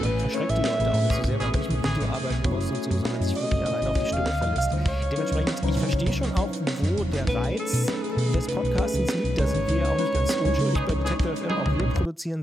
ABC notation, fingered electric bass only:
X:1
M:4/4
L:1/16
Q:"Swing 16ths" 1/4=100
K:C#m
V:1 name="Fingered electric bass" clef=bass
A,,,2 z A,,, z A,,, A,,2 A,, A,,, z B,,, A,,, A,,, z B,,, | F,,,2 z F,, z F,, z F,,, z G,,, z E,,, =D,, E,, =C,, D,, | C,,2 z C,, z C,, C,2 C,,2 z3 F,, E,,, F,,, | B,,,2 z B,, z2 B,,2 z B,,, z C,, z B,,, C,, G,,, |
C,,2 z C,, z C,, C,2 C,,2 z3 C,, B,,, C,, |]